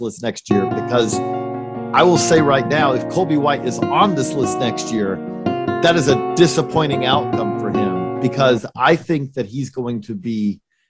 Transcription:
0.50 A#2 F#4
0.71 C#3 F4
0.92 A#3
1.12 C#4 F#4
1.33 F5
1.54 C#4
1.75 A#3
1.96 F3
2.15 A#2 F4
2.37 F3 F4
2.57 A#3
2.78 C#4 D#4
2.99 F4
3.19 C#4
3.40 A#3
3.61 F3
3.82 D#3 F4
4.02 F#3 D#4
4.23 A#3
4.43 D#4 F#4
4.64 F5
4.85 D#4
5.06 A#3
5.26 F#3
5.46 C3 F4
5.68 A3 F4
5.88 C4
6.10 F#4 A4
6.30 F5
6.71 C4
6.92 A3 F4
7.12 A#2 F#4
7.33 C#3 F4
7.54 A#3
7.74 C#4 F#4
7.95 F5
8.16 C#4
8.37 A#3

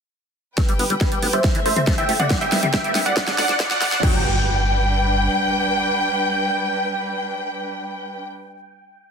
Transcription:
0.58 F#3 G3 G4 B4 G5, kick, snare, closed hi-hat, riser
0.69 G3, closed hi-hat
0.79 G1 B3, open hi-hat
0.90 G1 G3, closed hi-hat
1.01 F#3 B4 G5, kick, snare, closed hi-hat
1.12 G3, closed hi-hat
1.22 D2 B3, open hi-hat
1.33 G1 G3 C5 E5, closed hi-hat
1.44 A3 A4 C5 E5, kick, snare, closed hi-hat
1.55 E3, closed hi-hat
1.66 A1 A3 C5 E5, open hi-hat
1.76 A1 C4, closed hi-hat, mid tom
1.87 A3, kick, snare, closed hi-hat
1.98 E3 E5 G5, closed hi-hat
2.09 A1 A3, open hi-hat
2.19 A1 C4 D5 F#5, closed hi-hat, mid tom
2.30 E3 C4 G4 B4, kick, snare, closed hi-hat
2.41 G3 E5 G5, closed hi-hat
2.52 C2 B3, snare, open hi-hat
2.63 C2 G3, closed hi-hat, mid tom
2.74 E3 E5 G5, kick, snare, closed hi-hat
2.84 G3, closed hi-hat
2.95 G1 B3, snare, open hi-hat
3.06 C2 G3 D5 F#5, closed hi-hat
3.17 D3 D4 A4 F#5, kick, snare, closed hi-hat
3.27 F#3, snare, closed hi-hat, mid tom
3.38 D2 A3 D5 F#5, snare, open hi-hat
3.49 D2 D4, snare, closed hi-hat
3.60 A3, kick, snare, closed hi-hat
3.71 F#3 D5 F#5, snare, closed hi-hat
3.82 D2 A3, snare, open hi-hat, mid tom
3.92 D2 D4, snare, closed hi-hat
4.03 G1 F#3 G3 D4 B4 G5, kick, crash, impact

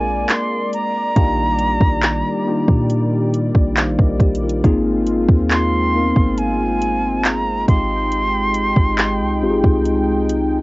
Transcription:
Already playing: A#1 G#3 A#3 C4 D4 F4 G#4 A#4 D5 G#5
0.29 C6, clap, closed hi-hat
0.73 A#5, closed hi-hat
1.16 A#1 D#3 G3 A#3 D4 D#4 F4 G4, kick, closed hi-hat
1.59 closed hi-hat
1.81 A#1, kick
2.03 clap, closed hi-hat
2.47 A#3 D4 D#4 F4 G4
2.68 A#2, kick
2.90 closed hi-hat
3.34 closed hi-hat
3.55 A#1, kick
3.77 C5 F5, clap, closed hi-hat
3.99 A#1 A#4 D#5, kick
4.20 A#1 G4 D5, kick, closed hi-hat
4.35 closed hi-hat
4.43 F4 A#4
4.49 closed hi-hat
4.64 G#1 G#3 A#3 C4 D#4 F4 G#4, kick, closed hi-hat
5.07 closed hi-hat
5.29 D#2, kick
5.51 C6, clap, closed hi-hat
5.94 A#3 B3 D#4 F4 A#4
6.01 C4
6.16 G#1, kick
6.38 G#5, closed hi-hat
6.82 closed hi-hat
7.25 A#5, clap, closed hi-hat
7.68 G#1 G#3 C4 D#4 F4 G4 G5 C6, kick, closed hi-hat
8.12 closed hi-hat
8.54 closed hi-hat
8.76 G#1, kick
8.98 clap, closed hi-hat
9.21 C2
9.42 G#1 G#3 C4 D#4 F4 G4
9.50 G#4
9.64 C2, kick
9.85 closed hi-hat
10.29 closed hi-hat

